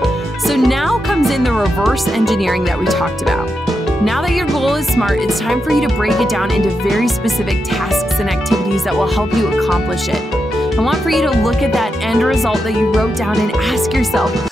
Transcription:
<<
  \new Staff \with { instrumentName = "Upright piano" } { \time 4/4 \key d \major \tempo 4 = 149 b'4 a'8 g'4. r4 | r8 g'4 b'8 b'4 cis''4 | b'4 a'8 g'4. r4 | r8 a'4 b'8 b'4 cis''16 b'8. |
a'2. r8 d''8~ | d''4 b'4 a'4. a'8~ | a'4. b'8 a'4. cis''8~ | cis''4 b'4 a'4. a'8~ |
a'4. b'8 a'4 b'4 | }
  \new Staff \with { instrumentName = "Clean electric guitar" } { \time 4/4 \key d \major a'8. b'16 b'8 cis''8 b'8 a'8 g'8 a'8 | g'8. b'16 b'8 cis''8 b'8 a'8 g'8 b'8 | g'8. b'16 b'8 cis''8 b'8 a'8 g'8 a'8 | a'8. b'16 b'8 cis''8 b'8 a'8 fis'8 b'8 |
a'8. b'16 b'8 cis''8 b'8 a'8 g'8 a'8 | fis'8. a'16 a'8 cis''8 b'8 a'8 fis'8 a'8 | fis'8. a'16 a'8 cis''8 b'8 a'8 g'8 a'8 | g'8. b'16 b'8 cis''8 b'8 a'8 g'8 b'8 |
g'8. b'16 b'8 cis''8 b'8 a'8 g'8 a'8 | }
  \new Staff \with { instrumentName = "Steel-string acoustic guitar" } { \time 4/4 \key d \major <a, e g cis' e'>8 <g cis' e'>8 <a, e g cis' e'>8 <g cis' e'>8 <e g cis' e'>8 <g cis' e'>8 <a, e g cis' e'>8 <g cis' e'>8 | <e, b, e g d' e'>8 <e g d' e'>8 <e, b, e g d' e'>8 <e g d' e'>8 <e g d' e'>8 <e g d' e'>8 <e, b, e g d' e'>8 <e g d' e'>8 | <e, b, e g d' e'>8 <e g d' e'>8 <e, b, e g d' e'>8 <e g d' e'>8 <e g d' e'>8 <e g d' e'>8 <e, b, e g d' e'>8 <e g d' e'>8 | <b, dis a b fis'>8 <a b fis'>8 <b, dis a b fis'>8 <a b fis'>8 <dis a b fis'>8 <a b fis'>8 <b, dis a b fis'>8 <a b fis'>8 |
<b, dis a b fis'>8 <a b fis'>8 <b, dis a b fis'>8 <a b fis'>8 <dis a b fis'>8 <a b fis'>8 <b, dis a b fis'>8 <a b fis'>8 | <d a d' fis'>8 <a d' fis'>8 <d a d' fis'>8 <a d' fis'>8 <d a d' fis'>8 <a d' fis'>8 <d a d' fis'>8 <a d' fis'>8 | <d a d' fis'>8 <a d' fis'>8 <d a d' fis'>8 <a d' fis'>8 <d a d' fis'>8 <a d' fis'>8 <d a d' fis'>8 <a d' fis'>8 | <e, b, e g b g'>8 <e g b g'>8 <e g b g'>8 <e g b g'>8 <e, b, e g b g'>8 <e g b g'>8 <e g b g'>8 <e g b g'>8 |
<e, b, e g b g'>8 <e g b g'>8 <e g b g'>8 <e g b g'>8 <e, b, e g b g'>8 <e g b g'>8 <e g b g'>8 <e g b g'>8 | }
  \new Staff \with { instrumentName = "Fingered electric bass" } { \clef bass \time 4/4 \key d \major a,,8 a,,8. r16 a,,8 a,,8 b,,8 a,,8 fis,,8 | e,,8 e,,8. r16 e,,8 e,,8 fis,,8 e,,8 fis,,8 | e,,8 e,,8. r16 e,,8 e,,8 fis,,8 e,,8 a,,8 | b,,8 b,,8. r16 b,,8 b,,8 cis,8 b,,8 a,,8 |
b,,8 b,,8. r16 b,,8 b,,8 cis,8 b,,8 b,,8 | d,8 d,8. r16 d,8 d,8 e,8 d,8 cis,8 | d,8 d,8. r16 d,8 d,8 e,8 d,8 d,8 | e,8 e,8. r16 e,8 e,8 fis,8 e,8 d,8 |
e,8 e,8. r16 e,8 e,8 fis,8 e,8 cis,8 | }
  \new DrumStaff \with { instrumentName = "Drums" } \drummode { \time 4/4 <hh bd>8 hh8 <hh sn>8 <hh bd>8 hh8 <hh bd>8 <hh sn>8 <hho bd>8 | <hh bd>8 <hh bd>8 <hh sn>8 hh8 hh8 <hh bd>8 <hh sn>8 hh8 | <hh bd>8 hh8 <hh sn>8 <hh bd>8 hh8 <hh bd>8 <hh sn>8 hh8 | <hh bd>8 <hh bd>8 <hh sn>8 hh8 hh8 <hh bd>8 <hh sn>8 hh8 |
<hh bd>8 hh8 <hh sn>8 <hh bd>8 hh8 <hh bd>8 <hh sn>8 <hho bd>8 | <hh bd>8 <hh bd>8 <hh sn>8 hh8 hh8 <hh bd>8 <hh sn>8 hh8 | <hh bd>8 hh8 <hh sn>8 <hh bd>8 hh8 <hh bd>8 <hh sn>8 hh8 | <hh bd>8 <hh bd>8 <hh sn>8 hh8 hh8 <hh bd>8 <hh sn>8 hh8 |
<hh bd>8 hh8 <hh sn>8 <hh bd>8 hh8 <hh bd>8 sn16 sn16 sn8 | }
>>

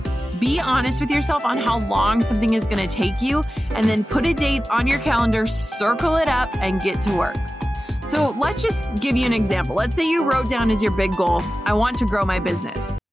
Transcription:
<<
  \new Staff \with { instrumentName = "Grand piano" } { \time 4/4 \key c \major \tempo 4 = 111 r4 a''4 g''8 e''8 e''4 | d''4. g''2 r8 | e''4. e''4 g''8 g''8 a''8 | aes''8 g''8 aes''4 aes''4. r8 |
g''4. g''4 b''8 b''8 c'''8 | b''8 a''8 b''4 b''4. r8 | }
  \new Staff \with { instrumentName = "Grand piano" } { \time 4/4 \key c \major <g c' e' g'>16 r8 <g c' e' a'>4 r4 <g c' e' a'>16 r8 <g c' e' g'>16 r16 | <g b d' g'>16 r8 <g b d' a'>4 r4 <g b d' a'>16 r8 <g b d' g'>16 r16 | <a c' e' g'>16 r8 <a c' e' g'>4 r4 <a c' e' g'>16 r8 <a c' e' g'>16 r16 | <aes c' f' aes'>16 r8 <aes c' f' aes'>4 r4 <aes c' f' aes'>16 r8 <aes c' f' b'>16 r16 |
<g c' e' g'>16 r8 <g c' e' g'>4 r4 <g c' e' g'>16 r8 <g c' e' g'>16 r16 | <g b d' g'>16 r8 <g b d' g'>4 r4 <g b d' g'>16 r8 <g b d' g'>16 r16 | }
  \new Staff \with { instrumentName = "FM bass" } { \clef bass \time 4/4 \key c \major c,8. d,16 r16 c,16 c8 c,8 r8 c,8 f,,8 | g,,8. b,,16 g,,8 g,,8 a,,8 g,,8 g,16 r16 g,,16 g,,16 | a,,8. c,16 r16 a,,16 a,8 a,,8 r8 a,,8 f,,8 | aes,,8. c,16 aes,,8 aes,,8 c,8 aes,,8 aes,16 r16 c,16 b,,16 |
c,8. d,16 r16 c,16 c8 c,8 r8 c,8 f,,8 | g,,8. b,,16 g,,8 g,,8 a,,8 g,,8 g,16 r16 g,,16 g,,16 | }
  \new DrumStaff \with { instrumentName = "Drums" } \drummode { \time 4/4 <cymc hh bd>16 hh16 hh16 <hh bd>16 <hc hh sn>16 hh16 <hh bd>16 hh16 hh16 hh16 hh16 hh16 <hc hh sn>16 hh16 hho16 hh16 | <hh bd>16 hh16 hh16 <hh bd>16 <hc hh sn>16 hh16 <hh bd>16 hh16 <hh bd>16 hh16 <hh bd>16 hh16 <hc hh sn>16 hh16 hho16 hh16 | <hh bd>16 hh16 hh16 <hh bd>16 <hc hh sn>16 hh16 <hh bd>16 hh16 hh16 hh16 hh16 hh16 <hc hh sn>16 hh16 hho16 hh16 | <hh bd>16 hh16 hh16 <hh bd>16 <hc hh sn>16 hh16 <hh bd>16 hh16 <hh bd>16 hh16 <hh bd>16 hh16 <hc hh sn>16 hh16 hh16 hh16 |
<hh bd>16 hh16 hh16 <hh bd>16 <hc hh sn>16 hh16 <hh bd>16 hh16 hh16 hh16 hh16 hh16 <hc hh sn>16 hh16 hho16 hh16 | <hh bd>16 hh16 hh16 <hh bd>16 <hc hh sn>16 hh16 <hh bd>16 hh16 <hh bd>16 hh16 <hh bd>16 hh16 <hc hh sn>16 hh16 hho16 hh16 | }
>>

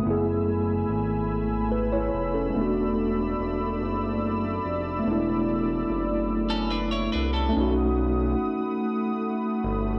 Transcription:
<<
  \new Staff \with { instrumentName = "Analog synth pad" } { \time 6/8 \key e \mixolydian \tempo 4. = 48 << { <a b'' e'''>2.~ | <a b'' e'''>2.~ | <a b'' e'''>2. | <a b'' dis'''>2. | } \\ { gis''2. | d''2.~ | d''2. | fis''2. | } >> }
  \new Staff \with { instrumentName = "Clean electric guitar" } { \time 6/8 \key e \mixolydian r2. | r2. | r4. r16 <cis' a'>16 <d' b'>16 <e' cis''>16 <d' b'>16 <cis' a'>16~ | <cis' a'>16 r2 r8. | }
  \new Staff \with { instrumentName = "Tine electric piano" } { \time 6/8 \key e \mixolydian << { r2 b'16 <e' cis''>8 <cis' a'>16~ | <cis' a'>16 r2 r8. | r2. | r2. | } \\ { <a b e' gis'>2. | <gis a b d' fis'>2. | <a b d' e'>2. | <a cis' dis' fis'>2. | } >> }
  \new Staff \with { instrumentName = "Analog synth bass" } { \clef bass \time 6/8 \key e \mixolydian fis,,4 gis,,4. eis,,8 | e,,4 e,,8 fis,,4 eis,,8 | e,,4 fis,,4. bis,,8 | b,,4 g,,8 r4 g,,8 | }
>>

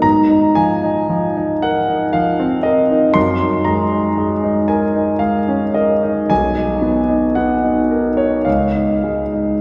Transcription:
\new Staff \with { instrumentName = "Grand piano" } { \time 3/4 \key ges \major \tempo 4 = 57 << { bes''8 aes''4 ges''8 f''8 ees''8 | c'''8 bes''4 aes''8 f''8 ees''8 | aes''4 fis''8. des''16 f''4 | } \\ { aes,16 ees'16 f16 ees'16 f16 ees'16 bes'16 ees'16 f16 c'16 bes'16 ees'16 | ges,16 ees'16 aes16 ees'16 aes16 ees'16 bes'16 ees'16 aes16 des'16 bes'16 ees'16 | b,,16 dis'16 b16 dis'16 b16 dis'16 ais'16 dis'16 des,16 ees'16 aes16 ees'16 | } >> }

